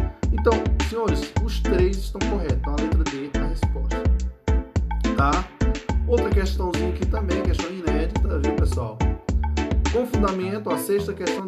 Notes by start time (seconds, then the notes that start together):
0.23 D2, kick, closed hi-hat
0.38 high woodblock
0.51 A3 D4 E4 F#4 A4, snare, closed hi-hat, cabasa
0.66 D2, kick
0.80 cross-stick, snare, closed hi-hat, high woodblock
1.08 A1 A3 D4 E4 F#4 A4, kick, closed hi-hat, cabasa
1.22 snare
1.36 A1, kick, closed hi-hat, high woodblock
1.64 A3 B3 C4 E4 A4, closed hi-hat, cabasa
1.79 G1, kick
1.93 closed hi-hat
2.21 A1 A3 B3 C4 E4 A4, snare, closed hi-hat, cabasa, high woodblock
2.49 A1, kick, closed hi-hat
2.64 high woodblock
2.78 A3 B3 C4 E4 A4, snare, closed hi-hat, cabasa
2.92 B1, kick
3.06 cross-stick, snare, closed hi-hat, high woodblock
3.34 E1 A3 B3 C4 E4 A4, closed hi-hat, cabasa
3.63 A1, kick, closed hi-hat, high woodblock
3.91 A3 B3 C4 E4 A4, closed hi-hat, cabasa
4.05 B1, kick
4.20 closed hi-hat
4.48 B1 A3 B3 C4 E4 A4, kick, closed hi-hat, cabasa, high woodblock
4.76 A1, kick, closed hi-hat
4.91 high woodblock
5.04 A3 B3 C4 E4 C5, snare, closed hi-hat, cabasa
5.18 A1, kick
5.33 cross-stick, snare, closed hi-hat, high woodblock
5.61 E1 A3 B3 C4 E4 A4, kick, closed hi-hat, cabasa
5.75 snare
5.89 D2, kick, closed hi-hat, high woodblock
6.17 A3 D4 E4 F#4 A4, closed hi-hat, cabasa
6.32 C2, kick
6.46 closed hi-hat
6.74 D2 A3 D4 E4 F#4 A4, snare, closed hi-hat, cabasa, high woodblock
7.02 D2, kick, closed hi-hat
7.17 high woodblock
7.30 A3 D4 E4 F#4 C5, snare, closed hi-hat, cabasa
7.45 E2, kick
7.59 cross-stick, snare, closed hi-hat, high woodblock
7.87 A1 A3 D4 E4 F#4 A4, closed hi-hat, cabasa
8.15 D2, kick, closed hi-hat, high woodblock
8.44 A3 D4 E4 F#4 A4, closed hi-hat, cabasa
8.58 E2, kick
8.72 cross-stick, closed hi-hat
9.00 E2 A3 D4 E4 F#4 A4, kick, closed hi-hat, cabasa, high woodblock
9.29 D2, kick, closed hi-hat
9.43 high woodblock
9.57 A3 D4 E4 F#4 A4, snare, closed hi-hat, cabasa
9.71 D2, kick
9.85 cross-stick, snare, closed hi-hat, high woodblock
10.14 A1 A3 D4 E4 F#4 A4, kick, closed hi-hat, cabasa
10.28 snare
10.42 A2
10.70 C4 E4 A4 B4
10.99 E2
11.27 C4 E4 A4 B4, snare